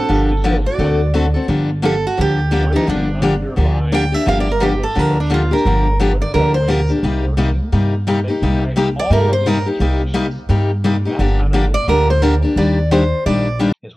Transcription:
Already playing: D4 A4
0.09 G1 D3 F3 A#3 D4 G4
0.44 D3 F3 A#3 D4 G4
0.65 F#4 D5
0.79 D2 D3 A3 C4 F#4 A4
1.14 D3 A3 C4 F#4 A4
1.34 C4 F#4 A4
1.48 G1 D3 F3 A#3 D4 G4
1.82 D3 F3 A#3 D4 G4 A4
2.07 F#4
2.17 D2 D3 F3 A#3 D4 G4
2.51 D3 F3 A#3 D4 G4
2.72 A#3 D4 D#4 G4
2.87 G1 D3 F3 A#3 D4 G4
3.22 D3 F3 A#3 D4 G4
3.56 D2 D3 F3 A#3 D4 G4
3.92 D3 F3 A#3 D4 G4 G5
4.12 A#3 D4 G4 E5
4.26 G1 D3 F3 A#3 D4 G4 F5
4.40 D5
4.51 A#4
4.60 D3 F3 A#3 D4 G4
4.83 A4
4.95 D2 D3 F3 A#3 D4 G4 A#4
5.20 D4
5.30 D3 F3 A#3 D4 G4
5.34 F4
5.51 A#3 D4 G4 A#4
5.65 G1 D3 F3 A#3 D4 G4
6.00 D3 F3 A#3 D4 G4
6.21 D5
6.34 D2 D3 F3 A#3 D4 G4 A#4
6.54 C5
6.68 D3 F3 A#3 D4 G4 A#4
6.89 A#3 D4 G4
7.03 C2 C3 G3 A#3 D#4 G4
7.37 C3 G3 A#3 D#4 G4
7.72 G2 C3 G3 A#3 D#4 G4
8.07 C3 G3 A#3 D#4 G4
8.28 A#3 D#4 G4
8.42 C2 C3 G3 A#3 D#4 G4
8.76 C3 G3 A#3 D#4 G4
8.99 D5
9.10 G2 C3 G3 A#3 D#4 G4 A#4
9.33 C5
9.46 C3 G3 A#3 D#4 G4 A#4
9.66 A#3 D#4 G4
9.80 C2 C3 G3 A#3 D#4 G4
10.14 C3 G3 A#3 D#4 G4
10.49 G2 C3 G3 A#3 D#4 G4
10.84 C3 G3 A#3 D#4 G4
11.05 A#3 D#4 G4
11.19 G1 D3 F3 A#3 D4 G4
11.53 D3 F3 A#3 D4 G4
11.74 D5
11.88 D2 D3 F3 A#3 D4 G4 A#4
12.10 C5
12.22 D3 F3 A#3 D4 G4 A#4
12.42 A#3 D4 G4
12.56 D#2 D#3 G3 A#3 D4 G4 D5
12.91 D#3 G3 A#3 D4 G4 C5
13.26 A#1 D#3 G3 A#3 D4 G4 D5
13.59 D#3 G3 A#3 D4 G4

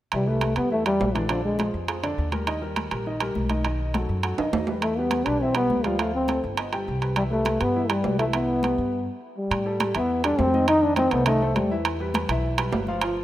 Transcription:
0.12 C2 E3 G3 E4 E5, high conga, high timbale
0.26 G3 A3 G4 B4, high conga
0.41 high conga, high timbale
0.56 E2 G3 B3 G4 B4, high conga, high timbale
0.71 E3 A3 E4 E5, high conga
0.85 G3 G4 B4, high conga, high timbale
1.00 A#1, high conga, low timbale
1.15 D3 E3 D4 D5, high conga, high timbale
1.29 D3 F3 D4 D5, high timbale
1.44 G#3, high conga
1.59 F3 F4 G#4, high conga, high timbale
1.74 F2
1.88 F3 F4 G#4, high conga, high timbale
2.03 D3 D4 D5, high conga, high timbale
2.18 D#2, high conga
2.32 G3 G4 A#4, high conga, high timbale
2.47 D#3 D#4 D#5, high conga, high timbale
2.62 G3 G4 A#4, high conga
2.76 high conga, high timbale
2.91 A#1 G3 G4 A#4, high conga, high timbale
3.06 D#3 D#4 D#5, high conga
3.20 G3 G4 A#4, high conga, high timbale
3.35 B1, high conga
3.49 D#3 D#4 D#5, high conga, high timbale
3.65 D#3 D#4 D#5, high timbale
3.79 high conga
3.94 F#3 F#4 A4, high conga, high timbale
4.09 F#2
4.23 F#3 F#4 A4, high conga, high timbale
4.38 F#2 D#3 D#4 D#5, high conga, high timbale
4.53 E2, low timbale
4.67 G3 G4 B4, high conga, low timbale
4.82 E3 A3 E4 E5, high conga, high timbale
4.97 G3 B3 G4 B4, high conga
5.11 high conga, high timbale
5.26 B1 G3 D4 G4 B4, high conga, high timbale
5.41 E3 C4 E4 E5, high conga
5.55 G3 B3 G4 B4, high conga, high timbale
5.70 D2, high conga
5.84 F3 G3 F4 F5, high conga, high timbale
5.99 F3 A3 F4 F5, high conga, high timbale
6.14 C4, high conga
6.28 A3 A4 C5, high conga, high timbale
6.44 G1
6.57 B3 B4 D#5, high conga, high timbale
6.73 G3 G4 G5, high conga, high timbale
6.88 C2, high conga
7.02 G3 G4 B4, high timbale
7.16 E3 G3 E4 E5, high conga, high timbale
7.31 G3 A3 G4 B4, high conga
7.45 high conga, high timbale
7.60 G2 G3 B3 G4 B4, high conga, high timbale
7.75 E3 E4 E5, high conga
7.90 G3 G4 B4, high conga, high timbale
8.04 C2, high conga, low timbale
8.19 E3 A3 E4 E5, high conga, high timbale
8.33 E3 B3 E4 E5, high conga, high timbale
8.49 high conga
8.63 G3 G4 B4, high conga, high timbale
8.78 G2
9.38 G3
9.51 A2, high conga, high timbale
9.65 G3 G4 A4, high conga
9.80 G3 G4 A4, high conga, high timbale
9.95 E2 E3 B3 E4 E5, high timbale
10.09 high conga
10.24 G3 D4 G4 A4, high conga, high timbale
10.39 F2 C4, high conga, low timbale
10.54 D#3 D#4 D#5, high conga
10.68 D#3 D#4 D#5, high timbale
10.82 D4, high conga
10.96 D#3 C4 D#4 D#5, high conga, high timbale
11.11 C2 A3 B3 A4 C5, high conga, high timbale
11.26 D#3 A3 D#4 D#5, high conga, low conga, high timbale
11.41 A3 A4 C5, high conga
11.55 E2 G3, high conga, high timbale
11.71 E3 E4 E5
11.85 high conga, high timbale
12.00 G3 G4 B4, high conga
12.14 G3 G4 B4, high conga, high timbale
12.29 B1 E3 E4 E5, high timbale
12.43 high conga
12.57 G3 G4 B4, high conga, high timbale
12.72 G1, high conga, low timbale
12.87 F3 F4 F5, high conga
13.01 F3 F4 F5, high conga, high timbale
13.17 high conga

